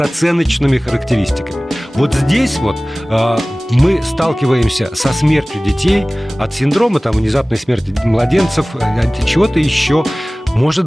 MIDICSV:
0, 0, Header, 1, 5, 480
1, 0, Start_track
1, 0, Tempo, 834492
1, 1464, Time_signature, 4, 2, 24, 8
1, 6080, End_track
2, 0, Start_track
2, 0, Title_t, "Clean electric guitar"
2, 0, Program_c, 0, 27
2, 0, Note_on_c, 0, 68, 79
2, 247, Note_off_c, 0, 68, 0
2, 1471, Note_on_c, 0, 69, 105
2, 1814, Note_off_c, 0, 69, 0
2, 1845, Note_on_c, 0, 66, 87
2, 2193, Note_off_c, 0, 66, 0
2, 2196, Note_on_c, 0, 64, 75
2, 2413, Note_off_c, 0, 64, 0
2, 2440, Note_on_c, 0, 66, 83
2, 2851, Note_off_c, 0, 66, 0
2, 2876, Note_on_c, 0, 71, 68
2, 2908, Note_off_c, 0, 71, 0
2, 2921, Note_on_c, 0, 69, 89
2, 3159, Note_off_c, 0, 69, 0
2, 3166, Note_on_c, 0, 67, 78
2, 4091, Note_off_c, 0, 67, 0
2, 5310, Note_on_c, 0, 69, 99
2, 5676, Note_off_c, 0, 69, 0
2, 5678, Note_on_c, 0, 66, 79
2, 6024, Note_off_c, 0, 66, 0
2, 6027, Note_on_c, 0, 64, 73
2, 6080, Note_off_c, 0, 64, 0
2, 6080, End_track
3, 0, Start_track
3, 0, Title_t, "Grand piano"
3, 0, Program_c, 1, 0
3, 0, Control_c, 1, 64, 127
3, 0, Note_on_c, 1, 52, 53
3, 0, Note_on_c, 1, 59, 49
3, 0, Note_on_c, 1, 62, 49
3, 0, Note_on_c, 1, 68, 60
3, 484, Note_off_c, 1, 59, 0
3, 489, Note_off_c, 1, 62, 0
3, 493, Note_off_c, 1, 68, 0
3, 507, Note_on_c, 1, 76, 59
3, 512, Note_on_c, 1, 68, 49
3, 629, Note_off_c, 1, 76, 0
3, 632, Note_off_c, 1, 68, 0
3, 638, Note_on_c, 1, 74, 60
3, 642, Note_on_c, 1, 66, 55
3, 741, Note_off_c, 1, 74, 0
3, 743, Note_off_c, 1, 66, 0
3, 750, Note_on_c, 1, 71, 66
3, 753, Note_on_c, 1, 62, 55
3, 871, Note_off_c, 1, 71, 0
3, 872, Note_off_c, 1, 62, 0
3, 881, Note_on_c, 1, 68, 62
3, 883, Note_on_c, 1, 59, 50
3, 1105, Note_off_c, 1, 68, 0
3, 1107, Note_off_c, 1, 59, 0
3, 1122, Note_on_c, 1, 64, 58
3, 1124, Note_on_c, 1, 56, 49
3, 1194, Note_off_c, 1, 52, 0
3, 1213, Note_on_c, 1, 50, 71
3, 1223, Note_on_c, 1, 61, 63
3, 1225, Note_off_c, 1, 64, 0
3, 1232, Control_c, 1, 64, 0
3, 1233, Note_on_c, 1, 64, 61
3, 1243, Note_on_c, 1, 66, 78
3, 1322, Control_c, 1, 64, 127
3, 1347, Note_off_c, 1, 56, 0
3, 3114, Note_off_c, 1, 50, 0
3, 3119, Note_off_c, 1, 61, 0
3, 3124, Note_off_c, 1, 64, 0
3, 3129, Note_off_c, 1, 66, 0
3, 3374, Note_on_c, 1, 55, 57
3, 3383, Note_on_c, 1, 62, 47
3, 3390, Control_c, 1, 64, 0
3, 3393, Note_on_c, 1, 78, 46
3, 3402, Note_on_c, 1, 71, 58
3, 3490, Control_c, 1, 64, 127
3, 4583, Note_on_c, 1, 76, 62
3, 4703, Note_off_c, 1, 76, 0
3, 4706, Note_off_c, 1, 78, 0
3, 4715, Note_on_c, 1, 78, 55
3, 4809, Note_off_c, 1, 71, 0
3, 4816, Note_off_c, 1, 78, 0
3, 4826, Note_on_c, 1, 83, 52
3, 4827, Note_on_c, 1, 79, 63
3, 4830, Note_on_c, 1, 74, 47
3, 5048, Note_off_c, 1, 79, 0
3, 5052, Note_off_c, 1, 83, 0
3, 5054, Note_off_c, 1, 74, 0
3, 5066, Note_on_c, 1, 78, 61
3, 5067, Note_on_c, 1, 81, 60
3, 5070, Note_on_c, 1, 69, 54
3, 5188, Note_off_c, 1, 78, 0
3, 5189, Note_off_c, 1, 69, 0
3, 5194, Note_on_c, 1, 74, 55
3, 5198, Note_on_c, 1, 66, 48
3, 5275, Note_off_c, 1, 55, 0
3, 5280, Note_off_c, 1, 62, 0
3, 5288, Note_off_c, 1, 81, 0
3, 5294, Note_on_c, 1, 47, 49
3, 5303, Note_on_c, 1, 57, 47
3, 5310, Control_c, 1, 64, 0
3, 5311, Note_on_c, 1, 62, 46
3, 5321, Note_on_c, 1, 71, 55
3, 5406, Control_c, 1, 64, 127
3, 5421, Note_off_c, 1, 74, 0
3, 5423, Note_off_c, 1, 66, 0
3, 6080, Note_off_c, 1, 47, 0
3, 6080, Note_off_c, 1, 57, 0
3, 6080, Note_off_c, 1, 62, 0
3, 6080, Note_off_c, 1, 71, 0
3, 6080, End_track
4, 0, Start_track
4, 0, Title_t, "Fingered electric bass"
4, 0, Program_c, 2, 33
4, 261, Note_on_c, 2, 35, 79
4, 743, Note_off_c, 2, 35, 0
4, 743, Note_on_c, 2, 37, 68
4, 942, Note_off_c, 2, 37, 0
4, 1223, Note_on_c, 2, 38, 82
4, 1818, Note_off_c, 2, 38, 0
4, 2181, Note_on_c, 2, 35, 79
4, 2380, Note_off_c, 2, 35, 0
4, 2903, Note_on_c, 2, 33, 80
4, 3101, Note_off_c, 2, 33, 0
4, 3269, Note_on_c, 2, 30, 74
4, 3362, Note_off_c, 2, 30, 0
4, 3383, Note_on_c, 2, 31, 84
4, 3779, Note_off_c, 2, 31, 0
4, 4100, Note_on_c, 2, 35, 82
4, 4299, Note_off_c, 2, 35, 0
4, 4474, Note_on_c, 2, 30, 80
4, 4564, Note_off_c, 2, 30, 0
4, 4582, Note_on_c, 2, 31, 69
4, 4689, Note_off_c, 2, 31, 0
4, 4714, Note_on_c, 2, 33, 79
4, 4805, Note_off_c, 2, 33, 0
4, 4825, Note_on_c, 2, 31, 77
4, 4931, Note_off_c, 2, 31, 0
4, 5065, Note_on_c, 2, 33, 80
4, 5171, Note_off_c, 2, 33, 0
4, 5190, Note_on_c, 2, 35, 66
4, 5282, Note_off_c, 2, 35, 0
4, 5302, Note_on_c, 2, 35, 86
4, 5699, Note_off_c, 2, 35, 0
4, 6022, Note_on_c, 2, 33, 79
4, 6080, Note_off_c, 2, 33, 0
4, 6080, End_track
5, 0, Start_track
5, 0, Title_t, "Drums"
5, 22, Note_on_c, 9, 42, 69
5, 27, Note_on_c, 9, 38, 95
5, 33, Note_on_c, 9, 63, 57
5, 80, Note_off_c, 9, 42, 0
5, 84, Note_off_c, 9, 38, 0
5, 90, Note_off_c, 9, 63, 0
5, 151, Note_on_c, 9, 42, 43
5, 208, Note_off_c, 9, 42, 0
5, 261, Note_on_c, 9, 36, 83
5, 264, Note_on_c, 9, 42, 57
5, 268, Note_on_c, 9, 64, 55
5, 318, Note_off_c, 9, 36, 0
5, 321, Note_off_c, 9, 42, 0
5, 325, Note_off_c, 9, 64, 0
5, 392, Note_on_c, 9, 42, 43
5, 450, Note_off_c, 9, 42, 0
5, 506, Note_on_c, 9, 42, 72
5, 564, Note_off_c, 9, 42, 0
5, 637, Note_on_c, 9, 42, 45
5, 695, Note_off_c, 9, 42, 0
5, 737, Note_on_c, 9, 42, 60
5, 741, Note_on_c, 9, 36, 86
5, 741, Note_on_c, 9, 64, 59
5, 795, Note_off_c, 9, 42, 0
5, 799, Note_off_c, 9, 36, 0
5, 799, Note_off_c, 9, 64, 0
5, 869, Note_on_c, 9, 42, 47
5, 927, Note_off_c, 9, 42, 0
5, 982, Note_on_c, 9, 42, 80
5, 983, Note_on_c, 9, 38, 91
5, 985, Note_on_c, 9, 63, 65
5, 1040, Note_off_c, 9, 38, 0
5, 1040, Note_off_c, 9, 42, 0
5, 1042, Note_off_c, 9, 63, 0
5, 1111, Note_on_c, 9, 42, 41
5, 1120, Note_on_c, 9, 63, 58
5, 1168, Note_off_c, 9, 42, 0
5, 1177, Note_off_c, 9, 63, 0
5, 1221, Note_on_c, 9, 42, 58
5, 1222, Note_on_c, 9, 36, 87
5, 1230, Note_on_c, 9, 38, 30
5, 1278, Note_off_c, 9, 42, 0
5, 1280, Note_off_c, 9, 36, 0
5, 1288, Note_off_c, 9, 38, 0
5, 1350, Note_on_c, 9, 42, 54
5, 1407, Note_off_c, 9, 42, 0
5, 1461, Note_on_c, 9, 42, 77
5, 1464, Note_on_c, 9, 62, 47
5, 1519, Note_off_c, 9, 42, 0
5, 1522, Note_off_c, 9, 62, 0
5, 1590, Note_on_c, 9, 42, 43
5, 1647, Note_off_c, 9, 42, 0
5, 1700, Note_on_c, 9, 42, 59
5, 1704, Note_on_c, 9, 62, 42
5, 1758, Note_off_c, 9, 42, 0
5, 1761, Note_off_c, 9, 62, 0
5, 1829, Note_on_c, 9, 42, 48
5, 1886, Note_off_c, 9, 42, 0
5, 1940, Note_on_c, 9, 42, 68
5, 1944, Note_on_c, 9, 38, 90
5, 1954, Note_on_c, 9, 63, 59
5, 1997, Note_off_c, 9, 42, 0
5, 2002, Note_off_c, 9, 38, 0
5, 2011, Note_off_c, 9, 63, 0
5, 2069, Note_on_c, 9, 42, 45
5, 2127, Note_off_c, 9, 42, 0
5, 2180, Note_on_c, 9, 36, 79
5, 2182, Note_on_c, 9, 42, 64
5, 2186, Note_on_c, 9, 38, 31
5, 2238, Note_off_c, 9, 36, 0
5, 2240, Note_off_c, 9, 42, 0
5, 2244, Note_off_c, 9, 38, 0
5, 2312, Note_on_c, 9, 42, 45
5, 2370, Note_off_c, 9, 42, 0
5, 2425, Note_on_c, 9, 42, 70
5, 2428, Note_on_c, 9, 62, 31
5, 2428, Note_on_c, 9, 64, 63
5, 2482, Note_off_c, 9, 42, 0
5, 2485, Note_off_c, 9, 62, 0
5, 2485, Note_off_c, 9, 64, 0
5, 2557, Note_on_c, 9, 42, 46
5, 2614, Note_off_c, 9, 42, 0
5, 2659, Note_on_c, 9, 42, 65
5, 2662, Note_on_c, 9, 36, 82
5, 2716, Note_off_c, 9, 42, 0
5, 2719, Note_off_c, 9, 36, 0
5, 2791, Note_on_c, 9, 42, 45
5, 2849, Note_off_c, 9, 42, 0
5, 2900, Note_on_c, 9, 63, 67
5, 2905, Note_on_c, 9, 42, 89
5, 2906, Note_on_c, 9, 38, 87
5, 2957, Note_off_c, 9, 63, 0
5, 2962, Note_off_c, 9, 42, 0
5, 2963, Note_off_c, 9, 38, 0
5, 3032, Note_on_c, 9, 42, 45
5, 3039, Note_on_c, 9, 63, 55
5, 3090, Note_off_c, 9, 42, 0
5, 3096, Note_off_c, 9, 63, 0
5, 3143, Note_on_c, 9, 42, 54
5, 3152, Note_on_c, 9, 38, 29
5, 3200, Note_off_c, 9, 42, 0
5, 3210, Note_off_c, 9, 38, 0
5, 3270, Note_on_c, 9, 36, 77
5, 3273, Note_on_c, 9, 42, 51
5, 3328, Note_off_c, 9, 36, 0
5, 3331, Note_off_c, 9, 42, 0
5, 3383, Note_on_c, 9, 62, 46
5, 3384, Note_on_c, 9, 36, 102
5, 3384, Note_on_c, 9, 42, 73
5, 3440, Note_off_c, 9, 62, 0
5, 3441, Note_off_c, 9, 36, 0
5, 3442, Note_off_c, 9, 42, 0
5, 3513, Note_on_c, 9, 42, 44
5, 3570, Note_off_c, 9, 42, 0
5, 3621, Note_on_c, 9, 62, 44
5, 3622, Note_on_c, 9, 42, 63
5, 3679, Note_off_c, 9, 62, 0
5, 3680, Note_off_c, 9, 42, 0
5, 3746, Note_on_c, 9, 42, 47
5, 3803, Note_off_c, 9, 42, 0
5, 3860, Note_on_c, 9, 42, 68
5, 3865, Note_on_c, 9, 38, 92
5, 3873, Note_on_c, 9, 63, 57
5, 3917, Note_off_c, 9, 42, 0
5, 3922, Note_off_c, 9, 38, 0
5, 3930, Note_off_c, 9, 63, 0
5, 3989, Note_on_c, 9, 42, 41
5, 4046, Note_off_c, 9, 42, 0
5, 4100, Note_on_c, 9, 36, 79
5, 4102, Note_on_c, 9, 42, 57
5, 4104, Note_on_c, 9, 64, 54
5, 4158, Note_off_c, 9, 36, 0
5, 4160, Note_off_c, 9, 42, 0
5, 4161, Note_off_c, 9, 64, 0
5, 4230, Note_on_c, 9, 42, 42
5, 4287, Note_off_c, 9, 42, 0
5, 4342, Note_on_c, 9, 62, 27
5, 4347, Note_on_c, 9, 42, 77
5, 4399, Note_off_c, 9, 62, 0
5, 4404, Note_off_c, 9, 42, 0
5, 4477, Note_on_c, 9, 42, 43
5, 4534, Note_off_c, 9, 42, 0
5, 4573, Note_on_c, 9, 64, 55
5, 4580, Note_on_c, 9, 42, 62
5, 4582, Note_on_c, 9, 36, 85
5, 4630, Note_off_c, 9, 64, 0
5, 4637, Note_off_c, 9, 42, 0
5, 4639, Note_off_c, 9, 36, 0
5, 4712, Note_on_c, 9, 42, 45
5, 4769, Note_off_c, 9, 42, 0
5, 4813, Note_on_c, 9, 63, 67
5, 4823, Note_on_c, 9, 42, 85
5, 4824, Note_on_c, 9, 38, 94
5, 4871, Note_off_c, 9, 63, 0
5, 4881, Note_off_c, 9, 38, 0
5, 4881, Note_off_c, 9, 42, 0
5, 4952, Note_on_c, 9, 63, 55
5, 4955, Note_on_c, 9, 42, 43
5, 5009, Note_off_c, 9, 63, 0
5, 5012, Note_off_c, 9, 42, 0
5, 5063, Note_on_c, 9, 42, 57
5, 5066, Note_on_c, 9, 63, 52
5, 5120, Note_off_c, 9, 42, 0
5, 5123, Note_off_c, 9, 63, 0
5, 5189, Note_on_c, 9, 36, 79
5, 5191, Note_on_c, 9, 42, 47
5, 5247, Note_off_c, 9, 36, 0
5, 5249, Note_off_c, 9, 42, 0
5, 5298, Note_on_c, 9, 62, 47
5, 5301, Note_on_c, 9, 42, 72
5, 5302, Note_on_c, 9, 36, 95
5, 5355, Note_off_c, 9, 62, 0
5, 5359, Note_off_c, 9, 36, 0
5, 5359, Note_off_c, 9, 42, 0
5, 5430, Note_on_c, 9, 42, 45
5, 5488, Note_off_c, 9, 42, 0
5, 5540, Note_on_c, 9, 42, 57
5, 5541, Note_on_c, 9, 62, 46
5, 5598, Note_off_c, 9, 42, 0
5, 5598, Note_off_c, 9, 62, 0
5, 5665, Note_on_c, 9, 42, 51
5, 5722, Note_off_c, 9, 42, 0
5, 5780, Note_on_c, 9, 42, 73
5, 5785, Note_on_c, 9, 38, 91
5, 5791, Note_on_c, 9, 63, 57
5, 5838, Note_off_c, 9, 42, 0
5, 5842, Note_off_c, 9, 38, 0
5, 5849, Note_off_c, 9, 63, 0
5, 5910, Note_on_c, 9, 42, 43
5, 5967, Note_off_c, 9, 42, 0
5, 6021, Note_on_c, 9, 36, 89
5, 6023, Note_on_c, 9, 42, 61
5, 6078, Note_off_c, 9, 36, 0
5, 6080, Note_off_c, 9, 42, 0
5, 6080, End_track
0, 0, End_of_file